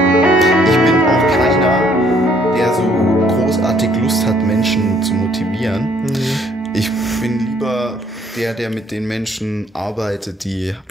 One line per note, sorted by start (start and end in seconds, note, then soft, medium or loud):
0.00 1.03 F#2 soft
0.00 0.28 F#3 soft
0.00 0.26 C#4 medium
0.00 0.26 E4 soft
0.00 0.13 A4 soft
0.13 0.34 A4 soft
0.25 0.47 E4 soft
0.25 0.53 F#4 medium
0.41 0.82 F#3 soft
0.52 1.06 E4 medium
0.66 0.87 A4 soft
0.79 1.01 E4 soft
0.93 1.06 F#3 soft
1.05 2.89 B1 soft
1.05 1.34 D#4 medium
1.22 1.44 A4 soft
1.32 1.95 C#4 medium
1.32 1.59 F#4 soft
1.49 1.98 F#3 soft
1.80 2.04 A4 soft
1.94 2.27 B3 soft
1.94 2.20 F#4 soft
2.10 2.63 F#3 soft
2.26 2.91 D#4 soft
2.44 2.70 A4 soft
2.60 2.86 F#4 soft
2.77 2.93 F#3 soft
2.91 7.58 F#2 soft
2.91 7.57 A3 soft
3.00 7.65 F#3 soft
3.07 7.72 E4 soft
3.14 7.79 A4 soft
3.21 7.86 E5 soft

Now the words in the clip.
Ich mhm. bin auch keiner, der so großartig Lust hat, Menschen zu motivieren. Mhm. Ich bin lieber der, der mit den Menschen arbeitet, die